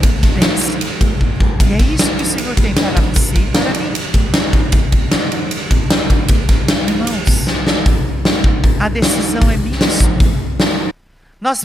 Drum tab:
RD |x-x-x-x-x-x-----|x-x-x-x-x-x-x-x-|x-x-x-x-x-x-x-x-|x-x-x-x-x-x-x-x-|
HH |----------------|----------------|----------------|----------------|
SD |--o-o-----------|--o-o-------o---|----o-------o---|----o-------o---|
BD |o-o-------o-o-o-|o-o-------o---o-|o-o-------o---o-|o-o-------o---o-|

RD |x-x-x-x-x-x-----|----------------|----------------|
HH |----------------|o---o---o---o---|o---o---o---o---|
SD |--o-o-------o-o-|----o-------o---|---oo-------o---|
BD |o-o-------o-----|o-----o-o-------|o-----o-o-------|